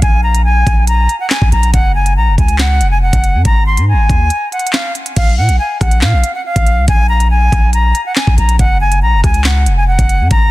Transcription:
0.02 808-style bass A#1, flute G#5, kick, closed hi-hat
0.23 flute A#5
0.35 closed hi-hat
0.45 flute G#5
0.67 808-style bass A#1, kick, closed hi-hat
0.87 flute A#5, closed hi-hat
1.09 closed hi-hat
1.20 flute F#5
1.30 flute G#5, snare, clap
1.42 808-style bass A#1, kick
1.52 808-style bass A#1, flute A#5, closed hi-hat
1.63 closed hi-hat
1.73 808-style bass F#1, flute F#5, kick, closed hi-hat
1.95 flute G#5
2.06 closed hi-hat
2.17 808-style bass A#1, flute A#5
2.27 808-style bass F#1
2.38 808-style bass C#2, flute G#5, kick, closed hi-hat
2.48 closed hi-hat
2.59 flute F#5, snare, clap
2.81 808-style bass F1, closed hi-hat
2.91 flute G#5
3.02 flute F#5
3.13 808-style bass F#1, kick, closed hi-hat
3.24 closed hi-hat
3.34 808-style bass F#2
3.45 808-style bass G#1, flute A#5, kick, closed hi-hat
3.66 flute C6
3.77 808-style bass G#2, closed hi-hat
3.88 flute G#5
3.93 808-style bass G#1
4.09 808-style bass D#2, kick, closed hi-hat
4.30 closed hi-hat
4.52 flute F#5, closed hi-hat
4.59 closed hi-hat
4.67 closed hi-hat
4.73 flute F5, snare, clap
4.95 closed hi-hat
5.06 closed hi-hat
5.16 808-style bass A#1, flute F5, kick, closed hi-hat, crash
5.38 808-style bass A#2, flute F#5
5.49 808-style bass A#1, closed hi-hat
5.59 flute G#5
5.81 808-style bass A#1, flute F#5, kick, cross-stick, closed hi-hat
5.91 closed hi-hat
6.01 808-style bass A#2, flute F5, snare, clap
6.13 808-style bass A#1
6.24 closed hi-hat
6.35 flute F#5
6.45 flute F5
6.56 808-style bass A#1, kick, closed hi-hat
6.67 closed hi-hat
6.77 808-style bass C2
6.88 808-style bass A#1, flute G#5, kick, closed hi-hat
7.09 flute A#5
7.20 closed hi-hat
7.30 flute G#5
7.52 808-style bass A#1, kick, closed hi-hat
7.73 flute A#5, closed hi-hat
7.95 closed hi-hat
8.06 flute F#5
8.16 flute G#5, snare, clap
8.27 808-style bass A#1, kick
8.38 808-style bass A#1, flute A#5, closed hi-hat
8.49 closed hi-hat
8.59 808-style bass F#1, flute F#5, kick, closed hi-hat
8.81 flute G#5
8.92 closed hi-hat
9.02 808-style bass A#1, flute A#5
9.13 808-style bass F#1
9.24 808-style bass C#2, flute G#5, kick, cross-stick, closed hi-hat
9.34 closed hi-hat
9.44 flute F#5, snare, clap
9.66 808-style bass F1, closed hi-hat
9.77 flute G#5
9.88 flute F#5
9.99 808-style bass F#1, kick, closed hi-hat
10.09 closed hi-hat
10.20 808-style bass F#2
10.31 808-style bass G#1, flute A#5, kick, closed hi-hat

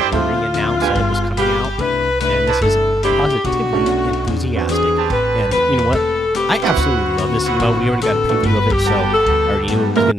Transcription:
Already playing: saxophone section G4
0.12 upright bass D2, hollow-body jazz guitar D3 F3 C4 E4, upright piano C4 E4 F4 A4, saxophone section F4, kick, ride
0.54 hollow-body jazz guitar D3 F3 C4 E4, hi-hat pedal, ride
0.81 upright piano B3 D4 F4 G4, trumpet section G4 B4 F5 G#5
0.95 upright bass G1, hollow-body jazz guitar G3 B3 F4 G#4, kick, ride
1.37 hollow-body jazz guitar G3 B3 F4 G#4, trumpet section G4 B4 F5 B5, saxophone section G4, hi-hat pedal, ride
1.64 ride
1.78 upright bass C2, hollow-body jazz guitar C3 A3 D4 E4, saxophone section B4, kick, ride
2.20 hollow-body jazz guitar C3 A3 D4 E4, saxophone section B4, hi-hat pedal, ride
2.47 trumpet section E4 C5 D5 A5, ride
2.61 upright bass G1, hollow-body jazz guitar C3 A3 D4, saxophone section A4, kick, ride
2.66 hollow-body jazz guitar E4
3.03 hollow-body jazz guitar C3 A3 D4 E4, trumpet section E4 C5 D5 B5, saxophone section G4, hi-hat pedal, ride
3.30 muted upright bass stroke, ride
3.44 upright bass B1, hollow-body jazz guitar B3 D4 A4 C#5, saxophone section F#4, kick, ride
3.73 upright piano A3 C#4 D4 F#4
3.86 hollow-body jazz guitar B3 D4 A4 C#5, hi-hat pedal, ride
4.13 ride
4.27 upright bass E2, hollow-body jazz guitar E3 C4 D4 G#4, kick, ride
4.56 upright piano B3 C4 D4 F#4
4.69 hollow-body jazz guitar E3 C4 D4 G#4, saxophone section G#4, hi-hat pedal, ride
4.96 trumpet section C4 G4 B4 A5
5.10 upright bass A1, hollow-body jazz guitar A3 C4 G4 B4, saxophone section B4, kick, ride
5.51 upright bass E2, hollow-body jazz guitar A3 C4 G4 B4, saxophone section B4, hi-hat pedal, ride
5.79 ride
5.93 upright bass E1, hollow-body jazz guitar A3 C4 G4 B4, saxophone section A4, kick, ride
6.35 hollow-body jazz guitar A3 C4 G4 B4, saxophone section G4, hi-hat pedal, ride
6.62 upright piano B3 C4 E4 F#4, trumpet section E4 B4 C5 F#5, ride
6.76 upright bass D2, hollow-body jazz guitar D3 C4 F#4 B4, saxophone section F#4, kick, ride
7.18 hollow-body jazz guitar D3 C4 F#4 B4, hi-hat pedal, ride
7.45 trumpet section E4 B4 C5 F#5, ride
7.60 upright bass A1, hollow-body jazz guitar D3 C4 F#4 B4, kick, ride
8.01 hollow-body jazz guitar D3 C4 F#4 B4, saxophone section A4, hi-hat pedal, ride
8.29 upright piano A3 B3 D4 F#4, ride
8.43 upright bass G1, hollow-body jazz guitar G3 B3 F#4 A4, saxophone section B4, kick, ride
8.70 saxophone section G4, kick, ride
8.85 hollow-body jazz guitar G3 B3 F#4 A4, trumpet section G4 B4 F#5 A5, hi-hat pedal
9.14 saxophone section A4
9.26 upright bass D2, hollow-body jazz guitar G3 B3 F#4 A4, trumpet section G4 B4 F#5 A5, kick, ride
9.68 upright bass G2, hollow-body jazz guitar G3 B3 F#4 A4, hi-hat pedal, ride
9.95 upright piano F#2 G#3 A#3 C#4 E4, trombone section C#3 E3 A#3, saxophone section A#4, ride

